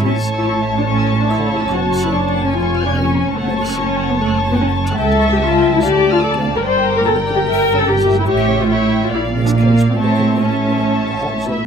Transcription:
<<
  \new Staff \with { instrumentName = "Violin section" } { \time 4/4 \key fis \minor \tempo 4 = 145 << { e''16 a''16 cis'''16 e'''16 cis'''16 a''16 e''16 a''16 cis'''16 e'''16 cis'''16 a''16 e''16 a''16 cis'''16 e'''16 | fis''16 a''16 cis'''16 fis'''16 cis'''16 a''16 fis''16 a''16 gis''16 cis'''16 eis'''16 gis'''16 eis'''16 cis'''16 gis''16 cis'''16 | fis''16 a''16 cis'''16 fis'''16 cis'''16 a''16 fis''16 a''16 cis'''16 fis'''16 cis'''16 a''16 fis''16 a''16 cis'''16 fis'''16 | \key a \phrygian g''16 a''16 cis'''16 e'''16 cis'''16 a''16 g''16 a''16 f''16 a''16 d'''16 f'''16 d'''16 a''16 f''16 a''16 |
d''16 g''16 bes''16 d'''16 bes''16 g''16 d''16 g''16 e''16 g''16 bes''16 e'''16 bes''16 g''16 e''16 g''16 | e''4 e''4 d''4 d''4 | e''4 e''2~ e''8 e'8 | } \\ { cis''1~ | cis''1 | cis''1 | e''2 d''2 |
bes'1 | cis''4 cis''4 d''4 d''4 | cis''4 cis''2~ cis''8 r8 | } >> }
  \new Staff \with { instrumentName = "Violin section" } { \time 4/4 \key fis \minor a''1~ | a''2 gis''2 | a''1~ | \key a \phrygian a''1 |
g''1 | g''4 g''4 f''4 f''4 | a''4 a''2~ a''8 e''8 | }
  \new Staff \with { instrumentName = "Viola section" } { \time 4/4 \key fis \minor cis'8. e'16 e'8. d'16 cis'8. d'16 e'8. cis'16 | fis'8. e'16 d'8. cis'16 eis'8. d'16 cis'4 | a8. cis'16 cis'8. b16 a8. b16 cis'8. a16 | \key a \phrygian a'8. g'16 f'8. e'16 g'8. f'16 a'8. bes'16 |
c''8. bes'16 a'8. g'16 bes'8. a'16 g'8. e'16 | g'8. f'16 e'8. f'16 e'8. d'16 bes8. c'16 | c'4 cis'2 r4 | }
  \new Staff \with { instrumentName = "Cello section" } { \clef bass \time 4/4 \key fis \minor a,1 | fis,2 eis,2 | fis,1 | \key a \phrygian cis,2 d,2 |
g,1 | a,2 bes,2 | a,2.~ a,8 r8 | }
  \new Staff \with { instrumentName = "Double bass section" } { \clef bass \time 4/4 \key fis \minor a,,1 | fis,,2 eis,,2 | fis,,1 | \key a \phrygian cis,2 d,2 |
g,,1 | a,,2 bes,,2 | a,,2.~ a,,8 r8 | }
>>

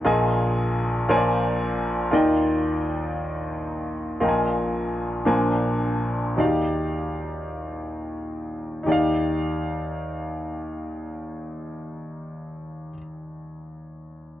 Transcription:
\new Staff \with { instrumentName = "Grand piano" } { \time 6/8 \key ees \major \tempo 4. = 53 <bes,, bes, f' aes' bes' ees'' aes''>4. <bes,, bes, f' bes' c'' des'' d'' aes''>4. | <ees, ees f' bes' d'' ees'' g''>2. | <bes,, bes, f' bes' ees'' g'' aes''>4. <bes,, bes, d' bes' c'' aes''>4. | <ees, ees ees' ges' g' d'' f''>2. |
<ees, ees' g' d'' f''>2.~ | <ees, ees' g' d'' f''>2. | }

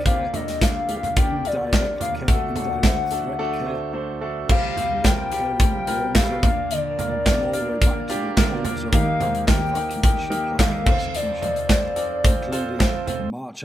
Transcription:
<<
  \new Staff \with { instrumentName = "Soft synth lead" } { \time 4/4 \key bes \major \tempo 4 = 108 f''8 ees''8 f''4 g''8 d''4 f''8 | fis''2.~ fis''8 r8 | f''4 g''4 g''4 f''4 | d''2. r4 |
f''4 g''4 g''4 f''4 | d''2. r4 | }
  \new Staff \with { instrumentName = "Grand piano" } { \time 4/4 \key bes \major <bes d' f' g'>8 <bes d' f' a'>8 <bes d' f' a'>8 <bes d' f' g'>8 <bes d' f' g'>8 <bes d' f' a'>8 <bes d' f' bes'>8 <bes d' f' bes'>8 | <a d' fis' a'>8 <a d' fis' a'>8 <a d' fis' c''>8 <a d' fis' a'>8 <a d' fis' a'>8 <a d' fis' c''>8 <a d' fis' c''>8 <a d' fis' a'>8 | <g c' f' g'>8 <g c' f' g'>8 <g c' f' bes'>8 <g c' f' g'>8 <g c' f' g'>8 <g c' f' bes'>8 <g c' f' a'>8 <bes d' f' bes'>8~ | <bes d' f' bes'>8 <bes d' f' bes'>8 <bes d' f' bes'>8 <bes d' f' bes'>8 <bes d' f' bes'>8 <bes d' f' g'>8 <bes d' f' bes'>8 <bes d' f' bes'>8 |
<bes ees' g' bes'>8 <bes ees' g' c''>8 <bes ees' g' bes'>8 <bes ees' g' bes'>8 <bes ees' g' bes'>8 <bes ees' g' bes'>8 <bes ees' g' a'>8 <c' f' a' c''>8~ | <c' f' a' c''>8 <c' f' a' ees''>8 <c' f' a' c''>8 <c' f' a' d''>8 <c' f' a' c''>8 <c' f' a' c''>8 <c' f' a' c''>8 <c' f' a' c''>8 | }
  \new Staff \with { instrumentName = "Grand piano" } { \clef bass \time 4/4 \key bes \major <d, d>1 | <d, d>1 | <c, c>2.~ <c, c>8 <bes,, bes,>8~ | <bes,, bes,>2.~ <bes,, bes,>8 r8 |
<ees, ees>2.~ <ees, ees>8 <f,, f,>8~ | <f,, f,>2.~ <f,, f,>8 r8 | }
  \new Staff \with { instrumentName = "Steel-string acoustic guitar" } { \time 4/4 \key bes \major r1 | r1 | <c f c' f' g'>8 <c' f'>8 <c f c' f' g'>8 <c' f' g'>8 <f c' f' g'>4 <c f c' f' g'>8 <f bes d' bes'>8 | <bes, d f bes d' bes'>8 <f bes d' bes'>8 <bes, d f bes d' bes'>8 <f bes d' bes'>8 <f bes d' bes'>4 <bes, d f bes d' bes'>8 <f bes d' bes'>8 |
<ees g bes ees' bes'>8 <bes ees' bes'>8 <ees g bes ees' bes'>8 <bes ees' bes'>8 <g bes ees' bes'>4 <ees g bes ees' bes'>8 <c' f' a'>8 | <f c' f' a'>8 <c' f' a'>8 <f c' f' a'>8 <c' f' a'>8 <f c' f' a'>4 <f c' f' a'>8 <c' f' a'>8 | }
  \new Staff \with { instrumentName = "Tonewheel organ" } { \time 4/4 \key bes \major <c' f' g'>1 | <a fis' a'>1 | <f' g' g''>2.~ <f' g' g''>8 <d' bes' f''>8~ | <d' bes' f''>1 |
<bes g'>2.~ <bes g'>8 <c' a' c''>8~ | <c' a' c''>1 | }
  \new Staff \with { instrumentName = "Tonewheel organ" } { \clef bass \time 4/4 \key bes \major <d, d>1~ | <d, d>1 | <c, c>2.~ <c, c>8 <bes, f>8~ | <bes, f>1 |
<ees, ees>2.~ <ees, ees>8 <f, f>8~ | <f, f>1 | }
  \new DrumStaff \with { instrumentName = "Drums" } \drummode { \time 4/4 <hh bd>8 <hh tomfh>16 <hh sn>16 <hc hh bd sn>8 hh16 <hh tomfh>16 <hh bd>8 hh8 <hc hh bd sn>8 <hh tomfh>8 | <hh bd>8 <hh tomfh>8 <hc hh bd sn>8 hh8 r4 r4 | <cymc bd>8 <hh tomfh>8 <hc hh bd sn>8 hh8 <hh bd>8 hh8 <hc hh bd sn>8 <hh bd tomfh>8 | hh8 <hh tomfh>8 <hc hh bd sn>8 hh8 <hh bd>8 hh8 <hc hh bd sn>8 <hh tomfh>8 |
<hh bd>8 <hh tomfh>16 hh16 <hc hh bd sn>8 hh16 hh16 <hh bd>8 hh8 <hc hh bd sn>8 <cymc bd tomfh>8 | hh8 <hh tomfh>16 hh16 <hc hh bd sn>8 hh8 <hh bd>8 hh8 <hc hh bd sn>8 <hh tomfh>8 | }
>>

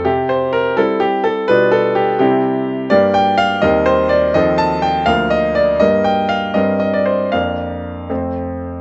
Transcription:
<<
  \new Staff \with { instrumentName = "Grand piano" } { \time 6/8 \key c \mixolydian \tempo 4. = 83 g'8 c''8 bes'8 a'8 g'8 a'8 | b'8 a'8 g'8 g'4 r8 | \key bes \major d''8 g''8 f''8 ees''8 c''8 d''8 | ees''8 a''8 g''8 f''8 ees''8 d''8 |
ees''8 g''8 f''8 ees''8 ees''16 d''16 c''8 | f''4. r4. | }
  \new Staff \with { instrumentName = "Grand piano" } { \time 6/8 \key c \mixolydian c4. <g c' e'>4. | <b, g d' f'>4. <c g c' e'>4. | \key bes \major <g, g bes g'>4. <ees, g c' bes'>4. | <ees, f c' a'>4. <d, f bes bes'>4. |
<g, g bes bes'>4. <g, g c' bes'>4. | <f, bes d' bes'>4. <f, a c' c''>4. | }
>>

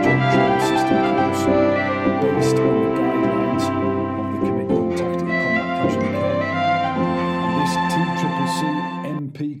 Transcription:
<<
  \new Staff \with { instrumentName = "Violin" } { \time 4/4 \key f \major \tempo 4 = 106 e''16 f''8 g''16 a''16 g''8 f''16 g''8 d''8 e''16 c''8 a'16 | a'4 g'2 r4 | a'8 c''8 e''8 f''8 c''8 d''8 e''16 f''8 g''16 | a''2.~ a''8 r8 | }
  \new Staff \with { instrumentName = "Cello" } { \time 4/4 \key f \major g'4 e'2 g'4 | e'2.~ e'8 r8 | f2 e2 | f1 | }
  \new Staff \with { instrumentName = "Viola" } { \time 4/4 \key f \major e'4 d'2. | c'2.~ c'8 r8 | c'1~ | c'1 | }
  \new Staff \with { instrumentName = "Grand piano" } { \time 4/4 \key f \major c,8 <g c' e'>4 <g c' e'>8 g,8 <g c' e'>4 <g c' e'>8 | c,8 <g c' e'>4 <g c' e'>8 g,8 <g c' e'>4 <g c' e'>8 | <f, a c' f'>2 <g, bes c' e'>2 | <f, a c' f'>1 | }
>>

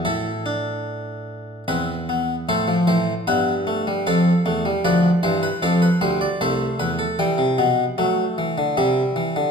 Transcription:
<<
  \new Staff \with { instrumentName = "Harpsichord" } { \time 3/4 \key a \minor \tempo 4 = 76 << { e''2 e''4 | c''4 e''4 f''4 | d''4 f''4 e''4 | \key e \minor g''2 e''4 | } \\ { a'2 b'4 | a'8 c''8 b'4 a'4 | b'8 c''16 b'16 a'16 b'16 c''16 d''16 c''8 b'16 a'16 | r2. | } >> }
  \new Staff \with { instrumentName = "Harpsichord" } { \clef bass \time 3/4 \key a \minor << { e'8 d'4. c'8 b8 | a16 f16 e8 b8 a16 g16 f8 a16 g16 | f8 e8 f8 g8 a4 | \key e \minor g8 b8 a4 g4 | } \\ { a,2 e,4 | a,8 a,8 g,4 f,8 e,8 | d,8 g,8 f,8 d,8 c,8 e,8 | e16 c16 b,8 fis8 e16 d16 c8 e16 d16 | } >> }
>>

